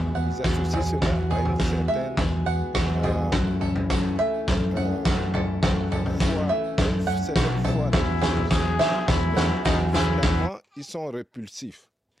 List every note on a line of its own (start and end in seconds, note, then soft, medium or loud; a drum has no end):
0.00 0.13 E2 medium
0.00 0.38 B2 medium
0.00 0.15 E3 medium
0.00 0.99 G#3 soft
0.00 0.15 B3 soft
0.00 0.16 B3 medium
0.00 0.14 F#4 medium
0.00 0.43 F#4 medium
0.00 0.73 F#4 medium
0.00 0.13 G#4 medium
0.00 0.15 G#4 medium
0.00 0.73 E5 medium
0.14 0.29 E2 medium
0.14 0.43 B3 soft
0.14 0.44 F#4 soft
0.14 0.44 G#4 soft
0.14 1.31 F#5 medium
0.14 tambourine medium
0.30 tambourine soft
0.44 0.98 E2 medium
0.44 0.73 E3 medium
0.44 0.73 B3 medium
0.44 1.01 F#4 medium
0.44 0.73 F#4 medium
0.44 0.71 G#4 medium
0.44 kick medium
0.44 snare soft
0.44 tambourine medium
0.59 tambourine soft
0.72 1.01 B3 soft
0.72 1.02 F#4 soft
0.72 1.02 G#4 soft
0.72 1.29 G#4 medium
0.72 floor tom medium
0.72 tambourine soft
1.01 1.54 E2 medium
1.01 1.56 E2 medium
1.01 1.31 E3 medium
1.01 1.31 B3 medium
1.01 1.58 F#4 medium
1.01 1.30 F#4 medium
1.01 1.29 G#4 medium
1.01 kick loud
1.01 snare medium
1.01 floor tom medium
1.17 tambourine soft
1.30 1.58 B3 soft
1.30 1.59 F#4 soft
1.30 1.59 G#4 soft
1.30 2.46 G#4 medium
1.30 floor tom medium
1.30 tambourine medium
1.45 floor tom medium
1.59 1.86 E2 medium
1.59 1.88 E3 medium
1.59 1.89 B3 medium
1.59 2.73 F#4 medium
1.59 1.88 F#4 medium
1.59 1.87 G#4 medium
1.59 kick medium
1.59 snare soft
1.59 tambourine medium
1.88 3.29 G#3 medium
1.88 2.17 B3 soft
1.88 2.17 F#4 soft
1.88 2.17 G#4 soft
1.88 3.04 E5 medium
1.88 tambourine soft
2.03 tambourine soft
2.16 2.44 E2 medium
2.16 2.69 B2 medium
2.16 2.46 E3 medium
2.16 2.47 B3 medium
2.16 2.46 F#4 medium
2.16 2.44 G#4 medium
2.16 kick medium
2.16 snare medium
2.16 floor tom medium
2.16 tambourine medium
2.45 2.60 E2 medium
2.45 2.74 B3 soft
2.45 2.75 F#4 soft
2.45 2.75 G#4 soft
2.45 3.33 F#5 medium
2.45 tambourine medium
2.60 tambourine soft
2.74 3.29 E2 medium
2.74 3.04 E3 medium
2.74 3.04 B3 medium
2.74 3.31 F#4 medium
2.74 3.03 F#4 medium
2.74 3.02 G#4 medium
2.74 kick loud
2.74 snare medium
2.74 tambourine medium
3.03 3.32 B3 soft
3.03 3.33 F#4 soft
3.03 3.32 G#4 soft
3.03 3.33 G#4 medium
3.03 floor tom medium
3.03 tambourine medium
3.32 3.61 F#2 medium
3.32 3.86 F#2 medium
3.32 3.62 C#3 medium
3.32 3.62 E3 medium
3.32 3.61 A3 medium
3.32 3.60 C#4 medium
3.32 5.34 E4 medium
3.32 3.89 F#4 medium
3.32 3.59 A4 medium
3.32 kick loud
3.32 snare medium
3.32 floor tom loud
3.47 tambourine soft
3.60 3.89 E3 soft
3.60 3.89 A3 soft
3.60 3.89 C#4 medium
3.60 3.90 A4 medium
3.60 4.77 A4 medium
3.60 floor tom medium
3.60 tambourine medium
3.76 floor tom medium
3.89 4.19 F#2 medium
3.89 4.17 F#2 medium
3.89 4.19 C#3 medium
3.89 4.19 E3 medium
3.89 4.42 F#3 medium
3.89 4.18 A3 medium
3.89 4.17 C#4 medium
3.89 5.04 F#4 medium
3.89 4.16 A4 medium
3.89 kick medium
3.89 snare medium
3.89 tambourine medium
4.18 4.46 E3 soft
4.18 4.46 A3 soft
4.18 4.47 C#4 soft
4.18 4.47 A4 medium
4.18 5.34 E5 medium
4.18 tambourine soft
4.34 tambourine soft
4.47 4.75 F#2 medium
4.47 5.00 C#3 medium
4.47 4.76 E3 medium
4.47 4.76 A3 medium
4.47 4.75 C#4 medium
4.47 4.74 A4 medium
4.47 kick medium
4.47 snare medium
4.47 floor tom loud
4.47 tambourine medium
4.75 4.91 F#2 medium
4.75 5.04 E3 soft
4.75 5.04 A3 soft
4.75 5.04 C#4 soft
4.75 5.04 A4 medium
4.75 5.92 F#5 medium
4.75 tambourine medium
4.91 tambourine soft
5.04 5.34 F#2 medium
5.04 5.59 F#2 medium
5.04 5.34 C#3 medium
5.04 5.34 E3 medium
5.04 5.57 F#3 medium
5.04 5.34 A3 medium
5.04 5.33 C#4 medium
5.04 5.62 F#4 medium
5.04 5.32 A4 medium
5.04 kick loud
5.04 snare medium
5.04 tambourine medium
5.20 tambourine soft
5.33 5.61 E3 soft
5.33 5.62 A3 soft
5.33 5.62 C#4 medium
5.33 5.62 E4 medium
5.33 5.62 A4 medium
5.33 5.91 A4 medium
5.33 floor tom medium
5.61 5.91 F#2 medium
5.61 6.17 F#2 medium
5.61 5.92 C#3 medium
5.61 5.91 E3 medium
5.61 5.91 A3 medium
5.61 5.90 C#4 medium
5.61 7.65 E4 medium
5.61 6.20 F#4 medium
5.61 5.89 A4 medium
5.61 kick medium
5.61 snare medium
5.61 floor tom loud
5.61 tambourine soft
5.90 6.19 E3 soft
5.90 6.19 A3 soft
5.90 6.19 C#4 soft
5.90 6.20 A4 medium
5.90 7.07 A4 medium
5.90 floor tom medium
5.90 tambourine medium
6.06 floor tom medium
6.06 tambourine soft
6.19 6.49 F#2 medium
6.19 6.47 F#2 medium
6.19 6.49 C#3 medium
6.19 6.49 E3 medium
6.19 6.73 F#3 medium
6.19 6.49 A3 medium
6.19 6.48 C#4 medium
6.19 7.34 F#4 medium
6.19 6.47 A4 medium
6.19 kick medium
6.19 snare medium
6.19 tambourine medium
6.48 6.76 E3 soft
6.48 6.77 A3 soft
6.48 6.77 C#4 soft
6.48 6.78 A4 medium
6.48 7.65 E5 medium
6.48 tambourine soft
6.64 tambourine soft
6.77 7.05 F#2 medium
6.77 7.30 C#3 medium
6.77 7.07 E3 medium
6.77 7.07 A3 medium
6.77 7.06 C#4 medium
6.77 7.05 A4 medium
6.77 kick medium
6.77 snare medium
6.77 floor tom medium
6.77 tambourine medium
7.06 7.21 F#2 medium
7.06 7.34 E3 soft
7.06 7.35 A3 soft
7.06 7.35 C#4 soft
7.06 7.35 A4 soft
7.06 7.93 F#5 medium
7.06 tambourine medium
7.35 7.90 B1 medium
7.35 7.64 F#2 medium
7.35 7.64 C#3 medium
7.35 7.65 E3 medium
7.35 7.87 F#3 medium
7.35 7.64 A3 medium
7.35 7.63 C#4 medium
7.35 7.92 F#4 medium
7.35 7.62 A4 medium
7.35 kick loud
7.35 snare medium
7.35 tambourine medium
7.63 7.90 E3 soft
7.63 7.92 A3 soft
7.63 7.92 C#4 medium
7.63 10.24 E4 soft
7.63 7.93 A4 soft
7.63 7.94 A4 medium
7.63 floor tom medium
7.63 tambourine medium
7.79 tambourine soft
7.92 8.47 E2 medium
7.92 8.21 E3 medium
7.92 8.22 B3 medium
7.92 8.47 E4 medium
7.92 8.21 F#4 medium
7.92 8.49 F#4 medium
7.92 8.19 G#4 medium
7.92 kick loud
7.92 snare medium
7.92 floor tom loud
8.08 tambourine soft
8.20 8.49 B3 soft
8.20 8.49 F#4 medium
8.20 8.50 G#4 medium
8.20 9.37 G#4 medium
8.20 snare medium
8.20 floor tom medium
8.20 tambourine medium
8.37 floor tom medium
8.49 8.78 E2 medium
8.49 8.79 E3 medium
8.49 8.80 B3 medium
8.49 9.64 F#4 medium
8.49 8.78 F#4 medium
8.49 9.10 G#4 loud
8.49 8.77 G#4 medium
8.49 kick medium
8.49 snare medium
8.49 tambourine medium
8.78 9.06 B3 soft
8.78 9.07 F#4 soft
8.78 9.08 G#4 soft
8.78 9.95 E5 medium
8.78 snare medium
8.78 tambourine soft
8.94 tambourine soft
9.07 9.35 E2 medium
9.07 9.36 E3 medium
9.07 9.37 B3 medium
9.07 9.65 E4 loud
9.07 9.36 F#4 medium
9.07 9.35 G#4 medium
9.07 kick loud
9.07 snare medium
9.07 floor tom loud
9.07 tambourine medium
9.36 9.50 E2 medium
9.36 9.64 B3 soft
9.36 9.65 F#4 medium
9.36 9.65 G#4 medium
9.36 10.50 F#5 medium
9.36 snare medium
9.36 tambourine medium
9.65 10.19 E2 medium
9.65 9.94 E3 medium
9.65 9.95 B3 medium
9.65 9.79 D#4 medium
9.65 10.22 F#4 medium
9.65 9.94 F#4 medium
9.65 9.92 G#4 medium
9.65 kick loud
9.65 snare medium
9.65 tambourine medium
9.93 10.21 B3 soft
9.93 10.50 E4 medium
9.93 10.22 F#4 soft
9.93 10.22 G#4 medium
9.93 10.50 G#4 medium
9.93 snare medium
9.93 floor tom medium
9.93 tambourine medium
10.22 10.50 E2 medium
10.22 10.50 E3 medium
10.22 10.50 B3 medium
10.22 10.50 F#4 medium
10.22 10.50 G#4 medium
10.22 kick loud
10.22 snare medium
10.22 floor tom loud
10.37 tambourine soft